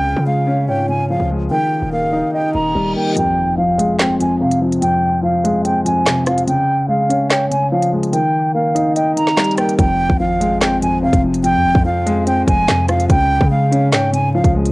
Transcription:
Already playing: 808-style bass C#2, grand piano C#3, ambient pad C#4 F4 G#4 F5, flute G5
0.16 808-style bass C#3
0.26 grand piano G#3, flute F5
0.47 grand piano C#4
0.68 808-style bass G#2, grand piano C#5, flute G5
0.89 grand piano C#3, flute G#5
1.10 grand piano F3, flute F5
1.20 808-style bass C#2
1.31 grand piano G#3
1.51 grand piano D#3, ambient pad A#3 D#4 G4 D#5, flute G5
1.82 808-style bass D#1
1.92 grand piano A#3, flute F5
2.03 808-style bass C#1
2.13 808-style bass D#1, grand piano D#4
2.34 grand piano D#5, flute G5, reverse cymbal
2.54 808-style bass D#1, grand piano D#3, flute A#5
2.75 808-style bass D#1, grand piano G3
2.96 grand piano A#3, flute G5
3.16 grand piano F2, flute G5, closed hi-hat, impact
3.58 grand piano F3, flute F5
3.78 grand piano G#3, closed hi-hat
3.99 grand piano C4, flute G5, snare, clap, closed hi-hat
4.20 grand piano F2, flute G#5, closed hi-hat
4.41 grand piano C3, flute F5
4.51 closed hi-hat
4.62 grand piano F3
4.72 closed hi-hat
4.82 grand piano F2, flute G5, closed hi-hat
5.23 grand piano F3, flute F5
5.44 grand piano G#3, closed hi-hat
5.65 grand piano C4, flute G5, closed hi-hat
5.85 grand piano F2, flute G#5, closed hi-hat
6.06 grand piano C3, snare, clap, closed hi-hat
6.26 grand piano F3, flute F5, cross-stick, closed hi-hat
6.38 closed hi-hat
6.47 grand piano C#3, flute G5, closed hi-hat
6.88 grand piano G#3, flute F5
7.09 grand piano C#4, closed hi-hat
7.30 grand piano C#5, flute G5, snare, clap, closed hi-hat
7.51 grand piano C#3, flute G#5, closed hi-hat
7.72 grand piano F3, flute F5
7.82 closed hi-hat
7.92 grand piano G#3
8.03 closed hi-hat
8.13 grand piano D#3, flute G5, closed hi-hat
8.55 grand piano A#3, flute F5
8.75 grand piano D#4, closed hi-hat
8.96 grand piano D#5, flute G5, closed hi-hat
9.16 grand piano D#3, flute A#5, closed hi-hat
9.27 snare
9.37 grand piano G3, snare, clap, closed hi-hat
9.44 closed hi-hat
9.51 closed hi-hat
9.57 grand piano A#3, flute G5, cross-stick, closed hi-hat
9.69 closed hi-hat
9.78 808-style bass F1, grand piano F2, flute G5, kick, closed hi-hat
10.10 808-style bass G#1, kick
10.20 grand piano F3, flute F5
10.40 grand piano G#3, closed hi-hat
10.61 grand piano C4, flute G5, snare, clap, closed hi-hat
10.82 grand piano F2, flute G#5, closed hi-hat
11.03 grand piano C3, flute F5
11.13 808-style bass F1, kick, closed hi-hat
11.24 grand piano F3
11.34 closed hi-hat
11.44 grand piano F2, flute G5, closed hi-hat
11.54 808-style bass F2
11.65 808-style bass F1
11.75 808-style bass F2, kick
11.85 grand piano F3, flute F5
12.06 grand piano G#3, closed hi-hat
12.27 grand piano C4, flute G5, closed hi-hat
12.47 808-style bass F1, grand piano F2, flute G#5, kick, closed hi-hat
12.68 808-style bass F2, grand piano C3, snare, clap, closed hi-hat
12.88 grand piano F3, flute F5, cross-stick, closed hi-hat
13.00 closed hi-hat
13.09 808-style bass C#2, grand piano C#3, flute G5, kick, closed hi-hat
13.41 808-style bass C#3, kick
13.50 grand piano G#3, flute F5
13.71 grand piano C#4, closed hi-hat
13.92 808-style bass G#2, grand piano C#5, flute G5, snare, clap, closed hi-hat
14.13 grand piano C#3, flute G#5, closed hi-hat
14.34 grand piano F3, flute F5
14.44 808-style bass C#2, kick, closed hi-hat
14.55 grand piano G#3
14.65 closed hi-hat

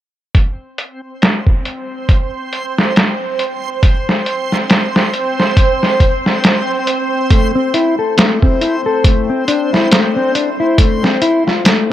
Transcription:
0.34 synth texture C4 C5, kick, closed hi-hat
0.78 closed hi-hat
1.22 snare, closed hi-hat
1.47 kick
1.65 closed hi-hat
2.09 kick, closed hi-hat
2.53 closed hi-hat
2.78 snare
2.96 snare, closed hi-hat
3.39 closed hi-hat
3.83 kick, closed hi-hat
4.09 snare
4.26 closed hi-hat
4.52 snare
4.70 snare, closed hi-hat
4.96 snare
5.14 closed hi-hat
5.40 snare
5.57 kick, closed hi-hat
5.83 snare
6.00 kick, closed hi-hat
6.26 snare
6.44 snare, closed hi-hat
6.87 closed hi-hat
7.30 clean electric guitar A3, kick, closed hi-hat
7.55 clean electric guitar C4
7.74 clean electric guitar E4, closed hi-hat
7.99 clean electric guitar A4
8.17 clean electric guitar A3, snare, closed hi-hat
8.42 clean electric guitar C4, kick
8.61 clean electric guitar E4, closed hi-hat
8.86 clean electric guitar A4
9.04 clean electric guitar A3, kick, closed hi-hat
9.30 clean electric guitar C4
9.48 clean electric guitar D4, closed hi-hat
9.73 clean electric guitar E4, snare
9.92 clean electric guitar A3, snare, closed hi-hat
10.16 clean electric guitar C4
10.35 clean electric guitar D4, closed hi-hat
10.60 clean electric guitar E4
10.78 clean electric guitar A3, kick, closed hi-hat
11.03 clean electric guitar C4, snare
11.22 clean electric guitar E4, closed hi-hat
11.47 clean electric guitar F4, snare
11.65 clean electric guitar A3, snare, closed hi-hat

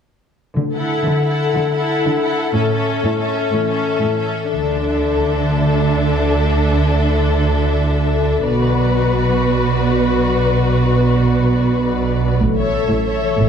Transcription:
0.56 harp D3, cello section D3, timpani D3
0.73 harp E4, viola section E4, violin section A4 F#5
0.88 harp A4
1.06 cello section D3, harp F#5
1.22 viola section E4, violin section A4 F#5, harp E5
1.39 harp A4
1.56 cello section D3, harp A3
1.71 harp E4, viola section E4, violin section A4 F#5
1.88 harp A4
2.05 cello section D3, harp F#5
2.21 viola section E4, violin section A4 F#5, harp E5
2.37 harp A4
2.53 harp A2, cello section A2, viola section C#4, violin section A4 E5
2.69 viola section C#4, harp C#4, violin section A4 E5
2.86 harp A4
3.03 cello section A2, harp E5
3.19 viola section C#4, violin section A4 E5, harp C#5
3.36 harp A4
3.52 cello section A2, harp E3
3.66 viola section C#4, harp C#4, violin section A4 E5
3.85 harp A4
4.01 cello section A2, harp E5
4.17 viola section C#4, violin section A4 E5, harp C#5
4.35 harp A4
4.51 double bass section D2, harp D3, cello section D3, viola section D4, violin section A4 E5
4.68 harp A3
4.86 harp E4
5.01 harp A4
5.18 harp E4
5.35 harp A3
5.51 harp D3
5.68 harp D4
5.83 harp E4
6.01 harp A4
6.18 harp E4
6.35 harp A3
6.51 harp D3
6.67 harp D4
6.83 harp E4
7.00 harp A4
7.16 harp E4
7.32 harp A3
7.49 harp D3
7.66 harp D4
7.81 harp E4
7.97 harp A4
8.14 harp E4
8.31 harp A3
8.46 double bass section B1, harp B2, cello section B2, viola section F#4, violin section B4 D5
8.63 harp F#3
8.79 harp F#4
8.95 harp B4
9.11 harp F#4
9.29 harp F#3
9.46 harp B2
9.63 harp D4
9.79 harp F#4
10.11 harp F#4
10.28 harp F#3
10.44 harp B2
10.61 harp D4
10.77 harp F#4
10.95 harp B4
11.10 harp F#4
11.27 harp F#3
11.44 harp B2
11.76 harp F#4
11.92 harp B4
12.09 harp F#4
12.25 harp F#3
12.42 double bass section A1, cello section A2, harp A2
12.57 harp E3, viola section A4, violin section C#5 E5
12.74 harp A4
12.91 double bass section A1, cello section A2, harp C#5
13.06 harp A4, viola section A4, violin section C#5 E5
13.23 harp E3
13.40 double bass section A1, cello section A2, harp A2

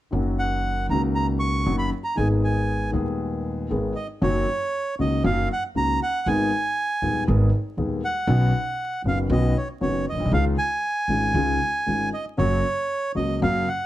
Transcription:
0.11 upright bass F#1, grand piano F#2 D#3 F#3 A#3 C#4 F#4
0.39 bandoneon F#5
0.89 upright bass C#2, grand piano C#2 C#3 D#3 A#3 C#4 F#4, bandoneon A#5
1.15 bandoneon A#5
1.40 bandoneon C#6
1.66 upright bass F#1, grand piano F#2 D#3 F#3 A#3 C#4 F#4
1.78 bandoneon B5
2.04 bandoneon A#5
2.15 grand piano G#1 G#2 D#3 G#3 B3, upright bass G#1, bandoneon G#5
2.20 grand piano G#4
2.44 bandoneon G#5
2.92 grand piano D#1 D#2 D#3 G#3 B3 G#4, upright bass D#2
3.70 upright bass G#1, grand piano G#1 G#2 D#3 G#3 B3 G#4
3.96 bandoneon D#5
4.22 upright bass F#1, grand piano F#2 D#3 F#3 A#3 C#4 F#4, bandoneon C#5
4.99 grand piano C#2 C#3 D#3 A#3 C#4 F#4, upright bass C#2, bandoneon D#5
5.24 upright bass F#1, grand piano F#2 D#3 F#3 A#3 C#4 F#4, bandoneon F5
5.53 bandoneon F#5
5.75 grand piano C#2 C#3 D#3 A#3 C#4 F#4, upright bass C#2, bandoneon A#5
6.03 bandoneon F#5
6.26 upright bass G#1, grand piano G#1 G#2 D#3 G#3 B3 G#4, bandoneon G#5
7.02 grand piano D#1 D#2 D#3 G#3 B3 G#4, upright bass D#2
7.27 grand piano G#1 G#2 D#3 G#3 B3 G#4, upright bass G#1
7.77 grand piano D#1 D#2 D#3 G#3 B3 G#4, upright bass D#2
8.05 bandoneon F#5
8.27 grand piano B1 B2 D#3 B3 C#4 F#4, upright bass B1
9.04 upright bass F#1, grand piano F#1 F#2 D#3 B3 C#4 F#4, bandoneon F5
9.30 upright bass B1, grand piano B1 B2 D#3 B3 C#4 F#4, bandoneon D#5
9.57 bandoneon C#5
9.80 grand piano F#1 F#2 D#3 B3 C#4 F#4, upright bass F#1, bandoneon C#5
10.09 upright bass A#1, bandoneon D#5
10.14 grand piano A#1
10.19 grand piano B1, upright bass B1
10.24 grand piano C2, upright bass C2
10.32 upright bass C#2, grand piano C#2 C#3 D#3 G#3 C#4 F4, bandoneon F5
10.58 bandoneon G#5
11.08 upright bass G#1, grand piano G#1 G#2 D#3 G#3 C#4 F4
11.34 upright bass C#2, grand piano C#2 C#3 D#3 G#3 C#4 F4
11.86 grand piano G#1 G#2 D#3 G#3 C#4 F4, upright bass G#1
12.14 bandoneon D#5
12.37 upright bass F#1, grand piano F#2 C#3 F#3 A#3 F#4, bandoneon C#5
13.15 grand piano C#2 C#3 F#3 A#3 F#4, upright bass C#2, bandoneon D#5
13.42 upright bass F#1, grand piano F#2 C#3 F#3 A#3 F#4, bandoneon F5
13.68 bandoneon F#5

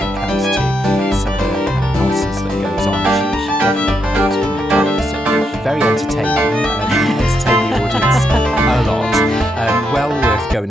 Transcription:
Already playing: five-string banjo C4 D4 G4
0.01 upright bass G1, steel-string acoustic guitar G2, five-string banjo G3, fiddle E5
0.16 five-string banjo G4, fiddle F5
0.28 steel-string acoustic guitar E3 G3 D4 E4, five-string banjo G3, fiddle G5
0.43 five-string banjo G4, fiddle G#5
0.56 upright bass C2, steel-string acoustic guitar C3, five-string banjo G3, fiddle G5
0.84 steel-string acoustic guitar E3 G3 D4 E4, five-string banjo D4
0.99 five-string banjo G4, fiddle F5
1.11 upright bass G1, steel-string acoustic guitar G2, five-string banjo G3, fiddle E5
1.27 five-string banjo G4, fiddle D5
1.39 steel-string acoustic guitar E3 G3 D4 E4, five-string banjo G3, fiddle C5
1.54 five-string banjo G4, fiddle A#4
1.66 upright bass C2, steel-string acoustic guitar C3, five-string banjo G3, fiddle C5
1.81 five-string banjo D4, fiddle A#4
1.94 steel-string acoustic guitar E3 G3 D4 E4, five-string banjo G3, fiddle A4
2.10 fiddle G4, five-string banjo G4
2.22 upright bass G1, steel-string acoustic guitar G2, five-string banjo G3
2.37 five-string banjo G4
2.49 steel-string acoustic guitar E3 G3 D4 E4, five-string banjo C4
2.65 five-string banjo D4
2.77 upright bass G1, steel-string acoustic guitar G2, five-string banjo G3, fiddle D5
2.93 five-string banjo D4, fiddle E5
3.04 steel-string acoustic guitar G3 A#3 D4 G4, mandolin A#3 G4 D5 G5, five-string banjo D4, fiddle F5
3.20 five-string banjo G4, fiddle G5
3.33 upright bass D2, steel-string acoustic guitar D3, five-string banjo G3, fiddle A#5
3.48 five-string banjo G4, fiddle A5
3.59 steel-string acoustic guitar G3 A#3 D4 G4, five-string banjo G3, mandolin A#3 G4 D5 G5, fiddle G5
3.76 five-string banjo G4, fiddle E5
3.87 upright bass G1, steel-string acoustic guitar G2, five-string banjo G3, fiddle D5
4.03 five-string banjo D4, fiddle C5
4.15 steel-string acoustic guitar G3 A#3 D4 G4, five-string banjo G3, mandolin A#3 G4 D5 G5, fiddle G#4
4.30 five-string banjo G4, fiddle A#4
4.42 upright bass D2, steel-string acoustic guitar D3, five-string banjo G3, fiddle A4
4.57 five-string banjo G4, fiddle A#4
4.70 steel-string acoustic guitar G3 A#3 D4 G4, mandolin A#3 G4 D5 G5, five-string banjo D4, fiddle C5
4.86 five-string banjo D4, fiddle E5
4.98 upright bass D2, steel-string acoustic guitar D3, five-string banjo A3, fiddle F5
5.14 five-string banjo D4
5.25 steel-string acoustic guitar D3 A3 D4 F4, five-string banjo D3, mandolin A3 F4 D5 A5
5.41 five-string banjo D4, steel-string acoustic guitar D4 F4
5.54 upright bass A1, steel-string acoustic guitar A2, five-string banjo A3
5.69 five-string banjo D4
5.80 steel-string acoustic guitar D3 A3 D4 F4, mandolin A3 F4 D5 A5, five-string banjo G4
5.96 five-string banjo D4, steel-string acoustic guitar D4 F4
6.09 upright bass D2, five-string banjo D3, steel-string acoustic guitar D3
6.24 five-string banjo D4, fiddle G5
6.36 steel-string acoustic guitar D3 A3 D4 F4, five-string banjo A3, mandolin A3 F4 D5 A5, fiddle F5
6.52 five-string banjo D4, fiddle D#5
6.64 upright bass A1, steel-string acoustic guitar A2, five-string banjo G4, fiddle E5
6.79 five-string banjo A3, fiddle A4
6.91 steel-string acoustic guitar D3 A3 D4 F4, mandolin A3 F4 D5 A5, five-string banjo D4
7.06 five-string banjo G4
7.19 upright bass F1, steel-string acoustic guitar F2, five-string banjo F3, fiddle F4
7.34 five-string banjo C4
7.46 upright bass A1, steel-string acoustic guitar F3 A3 C4 F4, five-string banjo A3, mandolin C4 F4 C5 A5, fiddle F4
7.61 five-string banjo C4, steel-string acoustic guitar C4 F4
7.74 upright bass A#1, steel-string acoustic guitar A#2, five-string banjo F4, fiddle F5
7.90 five-string banjo A3, fiddle E5
8.02 upright bass C2, steel-string acoustic guitar C3, mandolin C4 F4 C5 A5, five-string banjo F4, fiddle D5
8.17 five-string banjo G4, fiddle C#5
8.30 upright bass D2, steel-string acoustic guitar D3, five-string banjo A3, fiddle D5
8.45 five-string banjo G4, fiddle C5
8.57 upright bass C2, steel-string acoustic guitar D3 A3 D4 F4, mandolin A3 F4 D5 A5, five-string banjo D4, fiddle A4
8.72 five-string banjo D4, steel-string acoustic guitar F4, fiddle A#4
8.85 upright bass D2, steel-string acoustic guitar A2, five-string banjo A3, fiddle A4
9.00 five-string banjo D4, fiddle F4
9.12 upright bass E2, steel-string acoustic guitar D3 A3 D4 F4, mandolin A3 F4 D5 A5, five-string banjo A3, fiddle E4
9.28 five-string banjo D3, fiddle G4
9.40 upright bass F2, steel-string acoustic guitar F2, five-string banjo A3, fiddle A4
9.55 fiddle G4
9.67 steel-string acoustic guitar F3 A3 C4 F4, mandolin C4 F4 C5 A5, fiddle F4, five-string banjo G4
9.83 five-string banjo C4, fiddle E4
9.95 upright bass F2, steel-string acoustic guitar A#2, five-string banjo F4, fiddle F4
10.11 five-string banjo A3, fiddle G4
10.22 upright bass E2, steel-string acoustic guitar C3, mandolin C4 F4 C5 A5, five-string banjo F4, fiddle A4
10.38 five-string banjo G4, fiddle A#4
10.50 upright bass D2, steel-string acoustic guitar D3, five-string banjo A3

